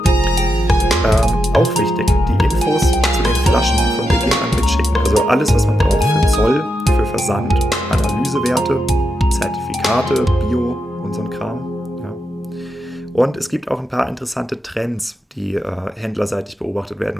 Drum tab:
HH |x-----x-------x-----xxxx--x---x-|x-----x-------x-x-----x-----o-x-|x-----x-------x-----xxxx--x---x-|x-----x-------x-x-----x---------|
CP |----------------x---------------|------------------------x-------|----------------x---------------|--------------------------------|
SD |------------r---o-----------r---|------------r-----------o---r---|------------r---o-----------r---|------------r-------------------|
FT |--------------------------------|--------------------------------|--------------------------------|--------------------------------|
BD |o-----------o-------o-----------|------o-----o-------o-----------|o-----------o-------o-----------|------o-----o-------o-----------|

HH |x-----x-------x-----xxxx--x---x-|x-----x-------x-x-----x-------x-|--------------------------------|--------------------------------|
CP |----------------x---------------|------------------------x-------|--------------------------------|--------------------------------|
SD |----------------o---------------|------------------------o-------|--------------------------------|--------------------------------|
FT |--------------------------------|--------------------------------|o-------------------------------|--------------------------------|
BD |o-----------o-------o-----------|------o-----o-------------------|o-------------------------------|--------------------------------|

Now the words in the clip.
Ähm, auch wichtig, die Infos zu den Flaschen von Beginn an mitschicken. Also alles, was man braucht für Zoll, für Versand, Analysewerte, Zertifikate, Bio und so ein Kram. Ja. Und es gibt auch ein paar interessante Trends, die äh, händlerseitig beobachtet werden.